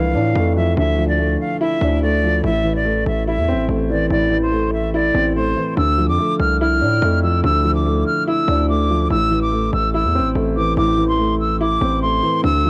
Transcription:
Already playing: 808-style bass C2, grand piano D3 E3 F3 A3, flute F5
0.15 808-style bass A2, grand piano D4
0.35 808-style bass F2, grand piano A3
0.56 grand piano F3, flute E5
0.77 808-style bass D2, grand piano D3, flute E5
0.98 grand piano F3
1.08 flute D5
1.19 grand piano A3
1.40 flute F5
1.61 grand piano E4, flute E5
1.81 808-style bass D2, grand piano D4
2.02 grand piano A3, flute D5
2.23 grand piano F3
2.44 808-style bass A1, grand piano A2, flute E5
2.64 grand piano E3
2.75 flute D5
2.85 grand piano A3
3.06 808-style bass A1, flute E5
3.27 grand piano E4, flute E5
3.38 808-style bass E2
3.48 grand piano C4
3.53 808-style bass A1
3.69 808-style bass A1, grand piano A3
3.90 grand piano E3, flute D5
4.10 808-style bass A1, grand piano A2, flute D5
4.31 grand piano E3
4.42 flute C5
4.52 grand piano A3
4.73 flute E5
4.94 grand piano E4, flute D5
5.14 808-style bass A1, grand piano C4
5.35 grand piano A3, flute C5
5.56 grand piano E3
5.77 808-style bass D2, grand piano D3, flute E6
5.98 grand piano F3
6.08 808-style bass F2, flute D6
6.19 grand piano A3
6.40 808-style bass C2, flute F6
6.61 grand piano E4, flute F6
6.81 808-style bass A2, grand piano D4
7.02 808-style bass F2, grand piano A3
7.23 grand piano F3, flute E6
7.44 808-style bass D2, grand piano D3, flute E6
7.64 grand piano F3
7.75 flute D6
7.85 grand piano A3
8.06 flute F6
8.27 grand piano E4, flute E6
8.48 808-style bass D2, grand piano D4
8.69 grand piano A3, flute D6
8.90 grand piano F3
9.10 808-style bass A1, grand piano A2, flute E6
9.31 grand piano E3
9.42 flute D6
9.52 grand piano A3
9.73 808-style bass A1, flute E6
9.94 grand piano E4, flute E6
10.04 808-style bass E2
10.15 grand piano C4
10.20 808-style bass A1
10.35 808-style bass A1, grand piano A3
10.56 grand piano E3, flute D6
10.77 808-style bass A1, grand piano A2, flute D6
10.97 grand piano E3
11.08 flute C6
11.18 grand piano A3
11.40 flute E6
11.61 grand piano E4, flute D6
11.81 808-style bass A1, grand piano C4
12.02 grand piano A3, flute C6
12.23 grand piano E3
12.44 808-style bass D2, grand piano D3, flute E6
12.65 grand piano F3

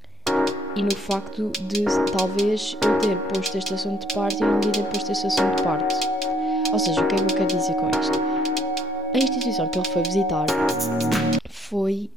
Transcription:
0.27 tine electric piano C#4 D#4 F#4 A#4, ambient pad D#4, closed hi-hat
0.47 closed hi-hat
0.74 ambient pad C#5
0.90 closed hi-hat
1.11 closed hi-hat
1.55 closed hi-hat
1.73 ambient pad F#5, closed hi-hat
1.86 tine electric piano C#4 D#4 F#4 A#4
2.07 closed hi-hat
2.19 closed hi-hat
2.39 closed hi-hat
2.82 tine electric piano C#4 D#4 F#4 A#4, closed hi-hat
3.03 closed hi-hat
3.35 closed hi-hat
3.46 closed hi-hat
3.66 closed hi-hat
4.10 closed hi-hat
4.30 closed hi-hat
4.42 tine electric piano C#4 D#4 F#4 A#4
4.62 closed hi-hat
4.74 closed hi-hat
4.94 closed hi-hat
5.37 tine electric piano C#4 D#4 F#4 A#4, closed hi-hat
5.58 closed hi-hat
5.90 closed hi-hat
6.02 closed hi-hat
6.22 closed hi-hat
6.65 closed hi-hat
6.86 closed hi-hat
6.97 tine electric piano C#4 D#4 F#4 A#4
7.17 closed hi-hat
7.29 closed hi-hat
7.50 closed hi-hat
7.93 tine electric piano C#4 D#4 F#4 A#4, closed hi-hat
8.13 closed hi-hat
8.45 closed hi-hat
8.57 closed hi-hat
8.77 closed hi-hat
9.21 closed hi-hat
9.41 closed hi-hat
9.73 closed hi-hat
9.85 closed hi-hat
10.05 closed hi-hat
10.48 analog synth pad A#3 D#4 F#4 C#5, tine electric piano C#4 D#4 F#4 A#4, closed hi-hat, shaker
10.69 closed hi-hat, shaker
10.80 shaker
11.00 closed hi-hat, shaker
11.12 snare, closed hi-hat, shaker
11.33 closed hi-hat

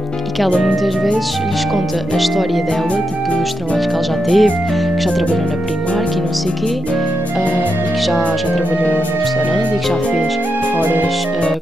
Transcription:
Already playing: nylon-string guitar D3, tine electric piano F4 G#4 B4 G5
0.12 nylon-string guitar B3 F4 G#4
0.49 nylon-string guitar C3, tine electric piano D#4 A#4 C5, shaker
0.53 nylon-string guitar D#3 A#3 D4, flute D#5, tine electric piano D#6
0.71 shaker
0.91 nylon-string guitar D#3 A#3 D4, flute D#5, shaker
1.11 flute A5, shaker
1.31 nylon-string guitar G2, flute G5, shaker
1.51 nylon-string guitar D#3 A#3 D4, flute G5, shaker
1.70 tine electric piano D#4 A#4 C5 D5
1.91 shaker
2.08 nylon-string guitar F3 A3, tine electric piano D#4 G4, shaker
2.12 nylon-string guitar D#4 G4, tine electric piano A4 F5, flute F5
2.31 shaker
2.52 flute F5
2.70 nylon-string guitar A3 D#4 G4, flute A5, shaker
2.90 nylon-string guitar C3, flute G5, shaker
3.10 flute G5, shaker
3.29 nylon-string guitar A3 D#4 G4, shaker
3.49 shaker
3.66 nylon-string guitar A#2 F3 A3, tine electric piano D4 A4, shaker
3.70 tine electric piano A#3 F5, nylon-string guitar D4, flute D5
3.89 shaker
4.09 nylon-string guitar F3 A3 D4, flute D5
4.28 flute G5, shaker
4.47 nylon-string guitar F2, flute F5, shaker
4.67 nylon-string guitar F3 A3 D4, flute D5, shaker
5.07 flute C5, shaker
5.25 nylon-string guitar G#2 F#3 C4 F4, tine electric piano C4 G#4, flute A#4, shaker
5.30 tine electric piano A#4 F5
5.47 shaker
5.67 shaker
5.87 nylon-string guitar F#3 C4 F4, shaker
6.06 nylon-string guitar D#3, shaker
6.26 shaker
6.46 nylon-string guitar F#3 C4 F4, shaker
6.66 shaker
6.84 nylon-string guitar C#3 F3 A#3 D#4, tine electric piano D#4 A#4, string section D#4 A#4 C#5 F5, shaker
6.88 tine electric piano C#5 F5, flute C#5
7.06 shaker
7.26 flute F5, shaker
7.46 nylon-string guitar F3 A#3 D#4, shaker
7.66 nylon-string guitar G#2, flute D#5, shaker
7.86 nylon-string guitar F3 A#3 D#4, shaker
8.08 flute C#5
8.25 nylon-string guitar A3 D#4, shaker
8.44 nylon-string guitar F3, tine electric piano A4 D#5, string section A4 D#5 F#5, flute C5, shaker
8.48 tine electric piano F#5
8.65 flute D#5, shaker
8.84 nylon-string guitar A3 D#4 F#4
9.04 flute D#5, shaker
9.24 nylon-string guitar C3, shaker
9.44 nylon-string guitar A3 D#4 F#4, shaker
9.64 tine electric piano D#5 F#5, shaker
9.83 nylon-string guitar C#4 G#4 C5, shaker
10.00 nylon-string guitar A#3, tine electric piano C#4 A#4 C5, string section C#4 A#4 C5 G#5, shaker
10.05 flute F5, tine electric piano G#5
10.23 shaker
10.43 flute G#5, shaker
10.62 nylon-string guitar C#4 G#4 C5, shaker
10.82 nylon-string guitar F3, flute F5, shaker
11.02 nylon-string guitar C#4 G#4 C5, shaker
11.22 flute D#5, shaker
11.42 nylon-string guitar D4 A4 C#5, shaker

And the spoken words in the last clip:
e que ela muitas vezes lhes conta a história dela, tipo dos trabalhos que ela já teve, que já trabalhou na Primark e não sei o quê, uh, e que já, já trabalhou no restaurante e que já fez horas uh,